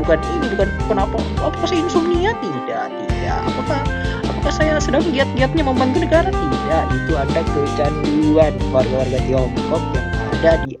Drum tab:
CC |--------|--------|x-------|--------|
HH |xxxxxxxx|xxxx----|-xxxxxxx|xxxxxxxx|
SD |--o---o-|--o-----|--o--oo-|--o---o-|
BD |o--ooo-o|---o----|oo--oo-o|oo--oo--|

CC |--------|--------|--------|
HH |xxxxxxxx|xxxxxxxo|xxxxxxxx|
SD |--o--oo-|--o--oo-|--o--oo-|
BD |oo--oo-o|-o--oo--|oo--oo-o|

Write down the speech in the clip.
bukan ini bukan kenapa apakah saya insomnia tidak tidak apakah apakah saya sedang giat-giatnya membantu negara tidak itu anda kecanduan warga-warga Tiongkok yang ada di